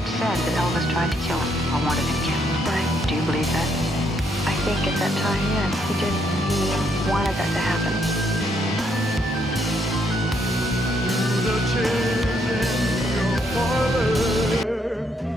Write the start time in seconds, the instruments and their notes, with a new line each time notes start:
Already playing: picked electric bass A2, distorted electric guitar B2 F#3 B3, overdriven electric guitar B2 D#3 A3 B3 F#4, clean electric guitar F#3 A3 D#4 F#4, lead electric guitar D#5
0.34 picked electric bass B1, distorted electric guitar B2 F#3 B3, clean electric guitar D#4, open hi-hat
0.72 picked electric bass D#2, clean electric guitar F#3, lead electric guitar F#5
0.93 lead electric guitar F#5
1.10 picked electric bass E1, distorted electric guitar E2 B2 E3, overdriven electric guitar E2 B2 E3 G3 B3, clean electric guitar B3, lead electric guitar E5, kick, open hi-hat
1.15 overdriven electric guitar G4
1.50 picked electric bass E1, clean electric guitar B3
1.89 picked electric bass E1, clean electric guitar B3, lead electric guitar D5, open hi-hat
2.27 picked electric bass D2, distorted electric guitar E2 B2 E3, clean electric guitar G4, lead electric guitar B4
2.65 overdriven electric guitar E2 B2 E3 G3 B3 G4, picked electric bass E2, clean electric guitar D4, snare, open hi-hat
3.04 picked electric bass A1, clean electric guitar G4, kick
3.40 picked electric bass E1, distorted electric guitar E2 B2 E3, clean electric guitar D4, open hi-hat
3.80 picked electric bass A1, clean electric guitar B3
4.17 picked electric bass G1, overdriven electric guitar G2 D3 F3 G3 B3 G4, distorted electric guitar G2 D3, clean electric guitar F3, kick, open hi-hat
4.21 distorted electric guitar G3
4.57 picked electric bass G1, clean electric guitar F3, lead electric guitar F5
4.76 lead electric guitar G5
4.94 picked electric bass G2, clean electric guitar B3, lead electric guitar F5, open hi-hat
5.34 picked electric bass G1, distorted electric guitar G2 D3 G3, clean electric guitar G4
5.71 picked electric bass F2, overdriven electric guitar G2 D3 F3 G3 B3 G4, clean electric guitar D4, lead electric guitar D5, snare, open hi-hat
6.10 picked electric bass F2, clean electric guitar G4
6.48 picked electric bass G1, distorted electric guitar G2 D3 G3, clean electric guitar D4, open hi-hat
6.69 snare
6.85 picked electric bass G#1, clean electric guitar F3, lead electric guitar D5
7.05 lead electric guitar G5
7.24 picked electric bass A1, overdriven electric guitar A2 E3 A3 C4 E4, distorted electric guitar A2 E3, clean electric guitar E3, lead electric guitar G5, kick, open hi-hat
7.29 distorted electric guitar A3
7.64 picked electric bass A1, clean electric guitar E3
8.02 picked electric bass A1, clean electric guitar A3, open hi-hat
8.40 picked electric bass G2, distorted electric guitar A2 E3 A3, clean electric guitar G4, lead electric guitar B5
8.78 overdriven electric guitar A2 E3 A3 C4 E4, picked electric bass A2, clean electric guitar C4, lead electric guitar A5, snare, open hi-hat
9.17 picked electric bass D2, clean electric guitar G4, kick
9.35 lead electric guitar G5
9.52 picked electric bass A1, distorted electric guitar A2, lead electric guitar E5, open hi-hat
9.56 distorted electric guitar E3 A3, clean electric guitar C4
9.91 picked electric bass A1, clean electric guitar E3, lead electric guitar C5
10.10 lead electric guitar F#5
10.32 picked electric bass B1, overdriven electric guitar B2 D#3 A3 B3 F#4, distorted electric guitar B2 F#3 B3, clean electric guitar F#3, kick, open hi-hat
10.71 picked electric bass B1, clean electric guitar F#3
11.08 picked electric bass B2, clean electric guitar A3, open hi-hat
11.44 picked electric bass B1, distorted electric guitar B3, clean electric guitar F#4, lead electric guitar F#5
11.49 distorted electric guitar B2 F#3
11.82 picked electric bass A2, overdriven electric guitar B2 D#3, clean electric guitar D#4, lead electric guitar A5, snare, open hi-hat
11.87 overdriven electric guitar A3 B3 F#4
12.23 picked electric bass A2, clean electric guitar F#4, kick
12.59 picked electric bass B1, distorted electric guitar B2 F#3, clean electric guitar D#4, lead electric guitar A5, open hi-hat
12.64 distorted electric guitar B3
12.98 picked electric bass B1, clean electric guitar F#3, lead electric guitar B5
13.17 lead electric guitar A5
13.35 picked electric bass E1, overdriven electric guitar E2 B2 E3, distorted electric guitar E2, lead electric guitar G5, kick, open hi-hat
13.40 distorted electric guitar B2 E3, overdriven electric guitar G3 B3 G4
13.76 picked electric bass E1, clean electric guitar E3
14.12 picked electric bass E1, clean electric guitar B3, lead electric guitar E5, open hi-hat
14.52 picked electric bass D2, distorted electric guitar E2 B2 E3, clean electric guitar G4, lead electric guitar B5